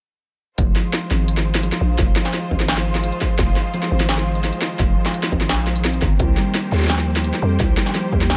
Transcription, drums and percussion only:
0.58 kick, closed hi-hat
0.76 snare
0.93 snare, closed hi-hat
1.11 snare
1.28 closed hi-hat
1.37 snare
1.55 snare, closed hi-hat
1.63 closed hi-hat
1.72 snare, closed hi-hat
1.98 kick, snare, closed hi-hat
2.16 snare
2.25 snare
2.34 snare, closed hi-hat
2.51 kick
2.60 snare
2.68 snare, closed hi-hat
2.77 snare
2.95 snare, closed hi-hat
3.04 closed hi-hat
3.12 closed hi-hat
3.21 kick, snare
3.39 kick, snare, closed hi-hat
3.56 snare
3.74 closed hi-hat
3.83 snare
4.00 snare
4.09 snare, closed hi-hat
4.18 snare
4.35 closed hi-hat
4.44 snare, closed hi-hat
4.53 closed hi-hat
4.62 snare
4.79 kick, snare, closed hi-hat
5.06 snare
5.14 closed hi-hat
5.23 snare
5.32 kick
5.41 snare
5.49 snare, closed hi-hat
5.67 snare
5.76 closed hi-hat
5.85 snare, closed hi-hat
5.93 closed hi-hat
6.02 kick, snare
6.19 kick, closed hi-hat
6.37 snare
6.55 snare, closed hi-hat
6.72 snare
6.75 snare
6.77 snare
6.80 snare
6.82 snare
6.85 snare
6.87 snare
6.89 snare, closed hi-hat
6.98 snare
7.16 snare, closed hi-hat
7.25 closed hi-hat
7.34 snare, closed hi-hat
7.60 kick, snare, closed hi-hat
7.77 snare
7.86 snare
7.95 snare, closed hi-hat
8.13 kick
8.21 snare
8.30 snare, closed hi-hat

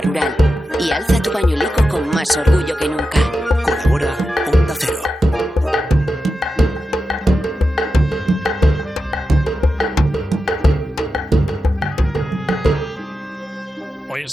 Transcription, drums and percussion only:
0.04 high conga
0.21 bombo rim, cowbell, djembe slap
0.39 bombo low, cowbell, djembe tone, djembe bass, low conga
0.57 bombo rim, high conga
0.74 cowbell, djembe slap
0.91 bombo rim, djembe tone
1.09 bombo low, cowbell, high conga, low conga
1.26 cowbell, djembe slap, high conga
1.43 djembe slap, djembe tone, high conga, djembe bass
1.61 bombo rim, cowbell, djembe slap
1.78 bombo low, djembe slap, low conga
1.95 cowbell, djembe tone, high conga
2.13 high conga
2.30 bombo rim, cowbell, djembe slap
2.47 bombo rim, bombo low, cowbell, djembe tone, djembe bass, low conga
2.81 bombo rim, cowbell, djembe slap
2.99 bombo rim, djembe slap, djembe tone
3.16 bombo rim, bombo low, cowbell, high conga, low conga
3.33 cowbell, djembe slap
3.50 djembe slap, high conga, djembe tone, djembe bass
3.68 bombo rim, cowbell, high conga, djembe bass
3.85 bombo low, low conga, djembe bass
4.02 bombo rim, cowbell, djembe bass
4.19 djembe slap, high conga
4.37 bombo rim, cowbell, djembe slap
4.53 bombo low, cowbell, djembe tone, low conga, djembe bass
4.70 bombo rim, high conga
4.88 cowbell, djembe slap
5.05 bombo rim, djembe tone
5.22 bombo low, cowbell, high conga, low conga
5.39 cowbell, djembe slap, high conga
5.57 djembe slap, djembe tone, high conga, djembe bass
5.73 bombo rim, cowbell, djembe slap
5.91 bombo low, djembe slap, low conga
6.08 cowbell, djembe tone, high conga
6.25 high conga
6.42 bombo rim, djembe slap
6.59 bombo low, cowbell, djembe tone, djembe bass, low conga
6.76 bombo rim, high conga
6.93 cowbell, djembe slap
7.10 bombo rim, djembe tone
7.27 bombo low, cowbell, high conga, low conga
7.44 cowbell, djembe slap, high conga
7.61 djembe slap, djembe tone, high conga, djembe bass
7.78 bombo rim, cowbell, djembe slap
7.95 bombo low, djembe slap, low conga
8.11 cowbell, high conga, djembe tone
8.28 high conga
8.45 bombo rim, cowbell, djembe slap
8.62 bombo low, cowbell, djembe tone, low conga, djembe bass
8.80 bombo rim, high conga
8.96 djembe slap
9.13 bombo rim, djembe tone
9.30 bombo low, high conga, low conga
9.46 cowbell, djembe slap, high conga
9.63 djembe slap, djembe tone, high conga, djembe bass
9.80 bombo rim, cowbell
9.97 bombo low, djembe slap, low conga
10.14 cowbell, djembe tone, high conga
10.32 high conga
10.48 bombo rim, cowbell, djembe slap
10.64 bombo low, cowbell, djembe tone, high conga, djembe bass, low conga
10.98 bombo rim, cowbell, djembe slap
11.15 bombo rim, djembe slap, djembe tone
11.32 bombo low, cowbell, djembe slap, high conga, low conga
11.48 bombo rim, cowbell, djembe slap, high conga
11.65 bombo rim, djembe tone, djembe bass
11.82 bombo rim, low conga
11.98 bombo rim, bombo low, djembe slap, low conga
12.15 bombo rim, cowbell, djembe slap, djembe tone, low conga
12.32 djembe slap, high conga
12.49 bombo rim, cowbell, djembe slap, high conga
12.65 bombo low, cowbell, low conga, djembe bass

